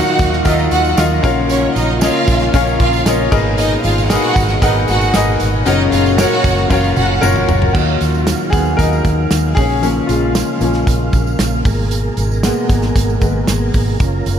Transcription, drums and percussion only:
0.19 kick, closed hi-hat, tambourine
0.33 snare
0.45 kick, closed hi-hat, tambourine
0.59 tambourine
0.71 closed hi-hat, tambourine
0.85 tambourine
0.97 snare, closed hi-hat, tambourine
1.23 kick, closed hi-hat, tambourine
1.49 closed hi-hat, tambourine
1.76 closed hi-hat, tambourine
2.01 snare, closed hi-hat, tambourine
2.27 kick, closed hi-hat, tambourine
2.39 snare, tambourine
2.54 kick, closed hi-hat, tambourine
2.67 tambourine
2.80 kick, closed hi-hat, tambourine
2.93 tambourine
3.06 snare, closed hi-hat, tambourine
3.32 kick, tambourine, crash
3.58 closed hi-hat, tambourine
3.84 closed hi-hat, tambourine
3.98 tambourine
4.10 snare, closed hi-hat, tambourine
4.36 kick, closed hi-hat, tambourine
4.48 snare, tambourine
4.62 kick, closed hi-hat, tambourine
4.88 closed hi-hat, tambourine
5.01 tambourine
5.14 snare, closed hi-hat, tambourine
5.40 closed hi-hat, tambourine
5.66 closed hi-hat, tambourine
5.92 closed hi-hat, tambourine
6.06 tambourine
6.18 snare, closed hi-hat, tambourine
6.44 kick, closed hi-hat, tambourine
6.57 snare
6.70 kick, high tom, tambourine
6.84 tambourine
6.96 mid tom, tambourine
7.23 mid tom, tambourine
7.36 mid tom
7.49 floor tom, tambourine
7.62 floor tom
7.75 kick, crash, tambourine
8.01 closed hi-hat, tambourine
8.14 tambourine
8.27 snare, closed hi-hat, tambourine
8.53 kick, closed hi-hat, tambourine
8.65 tambourine
8.79 kick, closed hi-hat, tambourine
8.93 tambourine
9.05 kick, closed hi-hat, tambourine
9.31 snare, closed hi-hat, tambourine
9.57 kick, open hi-hat, tambourine
9.83 closed hi-hat, tambourine
10.09 closed hi-hat, tambourine
10.35 snare, closed hi-hat, tambourine
10.61 closed hi-hat, tambourine
10.73 snare, tambourine
10.87 kick, closed hi-hat, tambourine
11.13 kick, closed hi-hat, tambourine
11.27 tambourine
11.39 snare, closed hi-hat, tambourine
11.65 kick, open hi-hat, tambourine
11.91 closed hi-hat, tambourine
12.17 closed hi-hat, tambourine
12.31 tambourine
12.43 snare, closed hi-hat, tambourine
12.69 kick, closed hi-hat, tambourine
12.82 snare, tambourine
12.96 kick, closed hi-hat, tambourine
13.10 tambourine
13.21 kick, closed hi-hat, tambourine
13.47 snare, closed hi-hat, tambourine
13.74 kick, open hi-hat, tambourine
14.00 kick, closed hi-hat, tambourine
14.26 closed hi-hat, tambourine

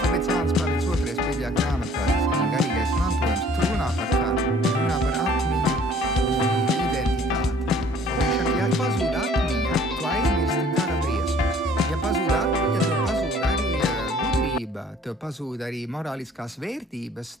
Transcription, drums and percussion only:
0.04 kick, closed hi-hat
0.30 closed hi-hat
0.55 snare, closed hi-hat
0.81 open hi-hat
0.94 kick, snare
1.06 closed hi-hat
1.21 snare
1.32 closed hi-hat
1.57 snare, closed hi-hat
1.70 kick
1.83 snare, open hi-hat
2.08 kick, closed hi-hat
2.34 closed hi-hat
2.59 snare, closed hi-hat
2.85 open hi-hat
2.98 kick
3.11 closed hi-hat
3.25 snare
3.36 closed hi-hat
3.62 snare, closed hi-hat
3.74 kick
3.87 snare, open hi-hat
4.12 kick, closed hi-hat
4.38 closed hi-hat
4.64 snare, closed hi-hat
4.89 open hi-hat
5.02 kick
5.14 closed hi-hat
5.40 closed hi-hat
5.65 snare, closed hi-hat
5.78 kick
5.91 open hi-hat
6.16 kick, closed hi-hat
6.31 snare
6.43 closed hi-hat
6.68 snare, closed hi-hat
6.93 closed hi-hat
7.06 kick
7.19 closed hi-hat
7.34 snare
7.44 kick, closed hi-hat
7.70 snare, closed hi-hat
7.83 kick
7.95 open hi-hat
8.21 kick, crash
8.46 closed hi-hat
8.71 snare, closed hi-hat
8.97 closed hi-hat
9.23 closed hi-hat
9.36 kick
9.48 closed hi-hat
9.74 snare, closed hi-hat
10.00 closed hi-hat
10.25 kick, closed hi-hat
10.51 closed hi-hat
10.76 snare, closed hi-hat
11.02 closed hi-hat
11.27 closed hi-hat
11.40 kick
11.54 closed hi-hat
11.78 snare, closed hi-hat
12.04 closed hi-hat
12.29 kick, closed hi-hat
12.55 closed hi-hat
12.80 snare, closed hi-hat
13.06 closed hi-hat
13.31 closed hi-hat
13.44 kick
13.57 closed hi-hat
13.82 snare, closed hi-hat
14.08 closed hi-hat
14.22 snare
14.33 kick, closed hi-hat

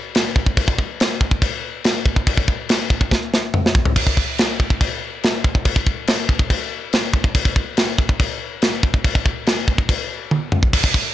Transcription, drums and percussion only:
0.15 snare, china
0.36 kick
0.46 kick
0.57 kick, china
0.68 kick
0.79 kick
1.00 snare, china
1.21 kick
1.31 kick
1.42 kick, china
1.84 snare, china
2.06 kick
2.16 kick
2.27 kick, china
2.37 kick
2.48 kick
2.69 snare, china
2.90 kick
3.01 kick
3.11 kick, snare
3.34 snare
3.54 mid tom
3.66 snare
3.75 kick
3.85 floor tom
3.96 kick, crash, china
4.07 kick
4.17 kick
4.38 snare, china
4.60 kick
4.70 kick
4.81 kick, china
5.23 snare, china
5.44 kick
5.55 kick
5.65 kick, china
5.76 kick
5.87 kick
6.07 snare, china
6.29 kick
6.39 kick
6.50 kick, china
6.93 snare, china
7.14 kick
7.24 kick
7.35 kick, china
7.45 kick
7.56 kick
7.77 snare, china
7.98 kick
8.09 kick
8.20 kick, china
8.62 snare, china
8.83 kick
8.94 kick
9.04 kick, china
9.15 kick
9.26 kick
9.47 snare, china
9.68 kick
9.78 kick
9.89 kick, china
10.31 high tom
10.52 mid tom
10.63 kick
10.73 kick, crash, china
10.84 kick
10.94 kick

